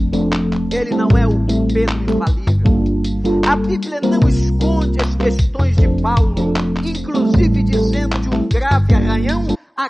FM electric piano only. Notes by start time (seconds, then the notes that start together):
0.12 F3 A3 C4 D4 A4
0.90 G3 A3 C4 E4 A4
1.48 G3 A3 C4 E4 A4
2.07 G3 A3 C4 E4 A4
2.64 G3 A#3 D4 F4 A4
3.24 G3 A#3 D4 F4 A4
4.02 G3 A#3 C4 F4 A#4
4.60 G3 A#3 C4 F4 A#4
5.19 G3 A#3 C4 F4 A#4
5.77 F3 A3 C4 D4 A4
6.36 F3 A3 C4 D4 A4
7.14 G3 A3 C4 E4 A4
7.72 G3 A3 C4 E4 A4
8.31 G3 A3 C4 E4 A4
8.89 G3 A#3 D4 F4 A4
9.48 G3 A#3 D4 F4 A4